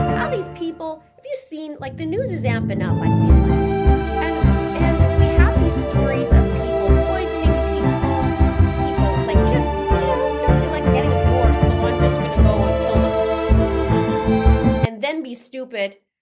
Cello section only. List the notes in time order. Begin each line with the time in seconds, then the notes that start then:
0.08 D3
3.29 C3
3.48 C3
3.86 C3
4.43 C3
4.80 C3
4.99 C3
5.18 C3
5.37 C3
5.55 C3
5.75 C3
5.94 C3
6.13 C3
6.32 C3
6.52 C3
6.89 C3
7.45 C3
7.83 C3
8.02 C3
8.21 C3
8.40 C3
8.58 C3
8.78 C3
8.96 C3
9.16 C3
9.34 D3
9.53 D3
9.91 D3
10.48 D3
10.86 D3
11.05 D3
11.24 D3
11.43 D3
11.62 D3
11.81 D3
12.00 D3
12.19 D3
12.37 A2
12.56 A2
12.94 A2
13.51 A2
13.89 A2
14.07 A2
14.26 A2
14.45 A2
14.64 A2